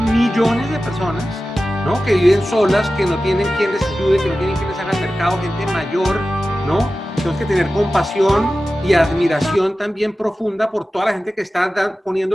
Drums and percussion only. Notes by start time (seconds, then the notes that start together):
0.07 kick, closed hi-hat
0.45 snare, closed hi-hat
0.83 closed hi-hat
1.19 closed hi-hat
1.57 kick, closed hi-hat
1.95 closed hi-hat
2.32 closed hi-hat
2.69 snare, closed hi-hat
3.06 closed hi-hat
3.44 closed hi-hat
3.81 kick, closed hi-hat
4.18 closed hi-hat
4.56 kick, closed hi-hat
4.92 snare, closed hi-hat
5.30 closed hi-hat
5.68 closed hi-hat
6.05 kick, closed hi-hat
6.43 closed hi-hat
6.80 kick, closed hi-hat
7.17 snare, closed hi-hat
7.55 closed hi-hat
7.93 closed hi-hat
8.29 kick, closed hi-hat
8.66 closed hi-hat
9.04 kick, closed hi-hat
9.41 snare, closed hi-hat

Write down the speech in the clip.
millones de personas ¿no? que viven solas, que no tienen quien les ayude, que no tienen quien les haga el mercado, gente mayor, ¿no? Tenemos que tener compasión y admiración también profunda por toda la gente que está poniendo